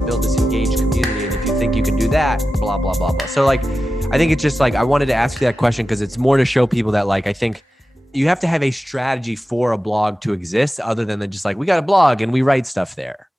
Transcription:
Already playing: sub bass G1, synth keys C4 E4 G4 D5, synth texture C4 C5
0.11 open hi-hat
0.22 shaker
0.37 sub bass G1, synth keys C4 E4 G4 A4, kick, open hi-hat, shaker
0.50 shaker
0.65 open hi-hat
0.76 sub bass G1, shaker
0.92 kick, open hi-hat, udu, shaker
1.03 finger snap, kick, shaker
1.20 open hi-hat
1.30 sub bass D1, kick, shaker
1.44 synth keys C4 E4 G4, open hi-hat, shaker
1.49 synth keys D5
1.58 shaker
1.73 sub bass G1, udu
1.85 shaker
2.00 open hi-hat, shaker
2.11 sub bass G1, kick, shaker
2.39 shaker
2.54 sub bass G1, kick, shaker
2.67 shaker
2.92 sub bass G1, shaker
3.08 kick, udu, shaker
3.20 finger snap, shaker
3.47 sub bass G1, kick, shaker
3.62 synth keys A#3 D4 F4 A4, udu, shaker
3.75 shaker
3.90 sub bass F1
4.01 udu, shaker
4.16 synth keys A#3 D4 F4 C5, shaker
4.28 sub bass G1, kick, shaker
4.55 shaker
4.69 sub bass G1, synth keys A#3 D4 F4, kick, shaker
4.73 synth keys A4
4.83 shaker
5.09 sub bass G1, shaker
5.25 kick, udu, shaker
5.36 finger snap, kick, shaker
5.61 sub bass G1, synth keys A#3 D4 F4, kick, shaker
5.65 synth keys A4
5.80 shaker
5.91 shaker
6.06 sub bass F1, udu
6.18 shaker
6.34 shaker
6.44 sub bass G1, kick, shaker
6.72 shaker
6.87 sub bass G1, kick, shaker
6.99 shaker
7.26 sub bass G1, shaker
7.40 kick, udu, shaker
7.53 finger snap, shaker
7.79 sub bass G1, kick, shaker
7.95 synth keys C4 E4 G4 A4, udu, shaker
8.07 shaker
8.22 sub bass G1
8.34 udu, shaker
8.50 shaker
8.61 sub bass G1, kick, shaker
8.88 shaker
9.02 sub bass G1, synth keys C4 E4 G4, kick, shaker
9.06 synth keys A4
9.15 shaker
9.41 sub bass G1, shaker
9.57 kick, udu, shaker
9.69 finger snap, kick, shaker
9.95 sub bass G1, kick, shaker
10.12 shaker
10.23 shaker
10.37 sub bass G1, udu
10.50 shaker
10.66 shaker

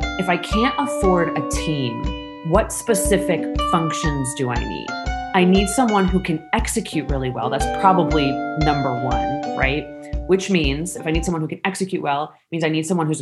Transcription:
Already playing: steel-string acoustic guitar B3 D4
0.00 steel-string acoustic guitar G2, mandolin F5, kick
0.50 steel-string acoustic guitar G2, mandolin D5, kick
0.84 steel-string acoustic guitar D4
1.02 steel-string acoustic guitar G2, mandolin C#5, kick
1.35 steel-string acoustic guitar B3
1.53 steel-string acoustic guitar G2, mandolin B4, kick
2.03 steel-string acoustic guitar G2, mandolin B4, kick
2.54 steel-string acoustic guitar G2, kick
2.88 steel-string acoustic guitar D4
3.05 steel-string acoustic guitar G2, kick
3.37 steel-string acoustic guitar B3
3.54 steel-string acoustic guitar D2, kick
3.59 mandolin D5
4.03 steel-string acoustic guitar D2, mandolin A#5, kick
4.54 steel-string acoustic guitar D2, mandolin A5, kick
4.88 steel-string acoustic guitar C4, mandolin F5
5.04 steel-string acoustic guitar D2, mandolin F#5, kick
5.40 steel-string acoustic guitar A3
5.55 steel-string acoustic guitar D2, mandolin F5, kick
5.88 mandolin F#5
6.08 steel-string acoustic guitar D2, kick
6.59 steel-string acoustic guitar D2, kick
6.92 steel-string acoustic guitar C4
7.09 steel-string acoustic guitar D2, kick
7.43 steel-string acoustic guitar A3
7.60 steel-string acoustic guitar G2 D3 B3 D4, mandolin G5, kick
8.11 steel-string acoustic guitar G2, mandolin F5, kick
8.61 steel-string acoustic guitar G2, mandolin F5, kick
8.97 steel-string acoustic guitar D4
9.11 steel-string acoustic guitar G2, mandolin G5, kick
9.43 steel-string acoustic guitar B3, mandolin F#5
9.62 steel-string acoustic guitar D2, kick
10.13 steel-string acoustic guitar D2, kick
10.64 steel-string acoustic guitar D2, kick
10.97 steel-string acoustic guitar C4
11.14 steel-string acoustic guitar D2, kick

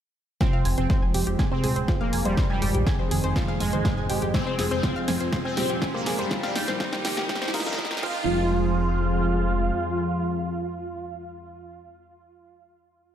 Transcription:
0.41 synth drone F2, digital synth lead C3, analog synth pad F3 G#3 C4 G#4, analog polysynth C4, synth arpeggio sound F4, kick, snare, closed hi-hat, riser
0.53 synth arpeggio sound F5
0.65 analog synth bass F1, synth arpeggio sound G#5, open hi-hat
0.78 analog synth bass F1, digital synth lead C3, analog polysynth C4, synth arpeggio sound C5, closed hi-hat
0.90 synth arpeggio sound C5, kick, snare, closed hi-hat
1.02 analog synth bass F1, synth arpeggio sound G#5
1.14 analog synth bass F1, synth stab G#2 F3 C4, synth arpeggio sound G4, open hi-hat
1.27 analog synth bass F1, synth arpeggio sound G4, closed hi-hat
1.39 synth stab G#2 F3 C4, synth arpeggio sound G#5, kick, snare, closed hi-hat
1.51 digital synth lead C3, analog polysynth C4, synth arpeggio sound C5
1.64 analog synth bass D#1, synth arpeggio sound G#4, open hi-hat
1.76 analog synth bass D#1, synth arpeggio sound C5, closed hi-hat
1.88 synth arpeggio sound F4, kick, snare, closed hi-hat
2.01 analog synth bass F1, digital synth lead A#2, analog polysynth A#3, synth arpeggio sound F5
2.13 analog synth bass F1, synth arpeggio sound G#5, open hi-hat
2.25 analog synth bass F1, digital synth lead G2, analog polysynth G3, synth arpeggio sound C5, closed hi-hat
2.37 analog synth pad D#3 G#3 C4, synth arpeggio sound C5, kick, snare, closed hi-hat
2.50 digital synth lead G2, analog polysynth G3, synth arpeggio sound G#5
2.62 analog synth bass F1, synth arpeggio sound G4, open hi-hat
2.75 analog synth bass A#1, synth arpeggio sound G4, closed hi-hat
2.87 synth arpeggio sound G#5, kick, snare, closed hi-hat
2.99 analog synth bass F1, synth arpeggio sound C5
3.11 analog synth bass F1, synth stab G#2 D#3 C4, synth arpeggio sound G#4, open hi-hat
3.24 analog synth bass F1, synth arpeggio sound C5, closed hi-hat
3.36 synth arpeggio sound F4, kick, snare, closed hi-hat
3.48 synth arpeggio sound F5
3.60 analog synth bass F1, digital synth lead G#2, analog polysynth G#3, synth arpeggio sound G#5, open hi-hat
3.73 analog synth bass F1, synth stab G#2 D#3 C4, synth arpeggio sound C5, closed hi-hat
3.85 synth arpeggio sound C5, kick, snare, closed hi-hat
3.97 analog synth bass F1, synth arpeggio sound G#5
4.10 analog synth bass F1, synth arpeggio sound G4, open hi-hat
4.22 analog synth bass F1, synth arpeggio sound G4, closed hi-hat
4.34 digital synth lead C3, analog synth pad F3, analog polysynth C4, synth arpeggio sound G#5, kick, snare, closed hi-hat
4.47 synth arpeggio sound C5
4.59 analog synth bass F1, synth arpeggio sound G#4, snare, open hi-hat
4.71 analog synth bass F1, digital synth lead C3, analog polysynth C4, synth arpeggio sound C5, closed hi-hat
4.83 synth arpeggio sound F4, kick, snare, closed hi-hat
4.96 analog synth bass F1, synth arpeggio sound F5
5.08 analog synth bass F1, synth stab G#2 F3 C4, synth arpeggio sound G#5, snare, open hi-hat
5.20 analog synth bass F1, synth arpeggio sound C5, closed hi-hat
5.33 synth arpeggio sound C5, kick, snare, closed hi-hat
5.45 digital synth lead C3, analog polysynth C4, synth arpeggio sound G#5
5.57 analog synth bass D#1, synth arpeggio sound G4, snare, open hi-hat
5.70 analog synth bass D#1, synth arpeggio sound G4, closed hi-hat
5.82 synth arpeggio sound G#5, kick, snare, closed hi-hat
5.94 analog synth bass F1, digital synth lead A#2, analog polysynth A#3, synth arpeggio sound C5
6.06 analog synth bass F1, synth arpeggio sound G#4, snare, open hi-hat
6.19 analog synth bass F1, digital synth lead G2, analog polysynth G3, synth arpeggio sound C5, closed hi-hat
6.31 analog synth pad D#3 G3 A#3 G4, synth arpeggio sound F4, kick, snare, closed hi-hat
6.43 digital synth lead G2, analog polysynth G3, synth arpeggio sound F5, snare
6.55 analog synth bass F1, synth arpeggio sound G5, snare, open hi-hat
6.68 analog synth bass A#1, synth arpeggio sound C5, snare
6.80 synth arpeggio sound C5, kick, snare, closed hi-hat
6.93 analog synth bass F1, synth arpeggio sound G5, snare
7.05 analog synth bass F1, synth arpeggio sound G4, snare, open hi-hat
7.17 analog synth bass F1, synth arpeggio sound G4, snare
7.29 synth arpeggio sound G5, kick, snare, closed hi-hat
7.35 snare
7.42 synth arpeggio sound C5, snare
7.48 snare
7.54 analog synth bass F1, synth stab G2 D#3 A#3, digital synth lead D#3, analog polysynth D#4, synth arpeggio sound F4, snare, open hi-hat
7.60 snare
7.66 analog synth bass F1, synth stab G2 D#3 A#3, synth arpeggio sound F4, snare, closed hi-hat
7.72 snare
7.78 synth arpeggio sound F4, kick, snare, closed hi-hat
7.85 snare
7.91 analog synth bass F1, synth arpeggio sound G5, snare
7.97 snare
8.03 analog synth bass F1, synth drone F2, synth stab G#2 F3 C4, digital synth lead F3, analog synth pad F3 G#3 C4 G#4, analog polysynth F4, synth arpeggio sound F4, kick, crash

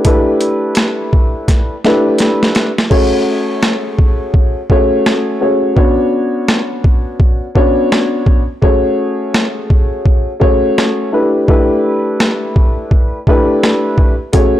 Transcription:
0.04 grand piano A3 D4 E4 G4 B4, kick, closed hi-hat
0.41 closed hi-hat
0.75 cross-stick, snare, closed hi-hat
1.13 kick
1.48 kick, snare, closed hi-hat
1.84 grand piano A3 D4 E4 G4 B4, snare
2.18 snare, closed hi-hat
2.43 snare
2.55 snare, closed hi-hat
2.78 snare
2.90 grand piano A3 C#4 F#4 G#4 C#5, kick, crash
3.63 cross-stick, snare
3.99 kick
4.34 kick
4.70 grand piano A3 C#4 F#4 G#4 C#5, kick
5.06 cross-stick, snare
5.40 grand piano A3 C#4 F#4 G#4 C#5
5.76 grand piano B3 C#4 D4 F#4 C#5, kick
6.48 cross-stick, snare
6.84 kick
7.20 kick
7.55 grand piano B3 C#4 D4 F#4 C#5, kick
7.92 cross-stick, snare
8.26 kick
8.61 grand piano A3 C#4 F#4 G#4 C#5, kick
9.34 cross-stick, snare
9.70 kick
10.06 kick
10.40 grand piano A3 C#4 F#4 G#4 C#5, kick
10.78 cross-stick, snare
11.12 grand piano A3 D4 E4 G4 B4
11.48 grand piano A3 D4 E4 G4 B4, kick
12.20 cross-stick, snare
12.56 kick
12.91 kick
13.27 grand piano A3 D4 E4 G4 B4, kick
13.63 cross-stick, snare
13.98 kick
14.33 grand piano A3 C#4 F#4 G#4 C#5, kick, closed hi-hat

